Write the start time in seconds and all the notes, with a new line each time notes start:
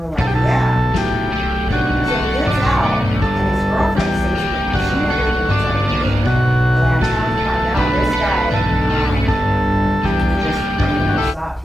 0.18 B1 B2 A4, kick, floor tom
0.27 G4
0.35 A4
0.76 floor tom
0.93 A2 F#3, kick, snare
0.98 G4
1.14 floor tom
1.32 A3
1.71 B1 D4 F#4, kick
1.90 floor tom
2.08 A4
2.46 B1 D4, mid tom
2.65 floor tom
2.83 A3
3.04 mid tom
3.21 G1 G2 A4, kick, floor tom
3.80 floor tom
3.97 E2 G3 G4, kick, snare
4.17 floor tom
4.35 A#3
4.72 G1 D4 F#4, kick
4.93 floor tom
5.10 A4
5.48 G1 D4, mid tom
5.69 floor tom
5.87 A#3
6.06 mid tom
6.24 B1 B2 F#4, kick, floor tom
6.82 floor tom
7.00 A2 F#3 A4, kick, snare
7.20 floor tom
7.37 A3
7.75 B1 D4 B4, kick
7.96 floor tom
8.13 A4
8.51 B1 D4 A4, mid tom
8.71 floor tom
8.90 A3
9.10 mid tom
9.28 G1 G2 A4, kick, floor tom
9.85 floor tom
10.03 E2 G3 G4, kick
10.23 floor tom
10.41 A#3
10.78 G1 D4 G4, kick, mid tom
10.99 floor tom
11.09 F#4
11.17 E4 A4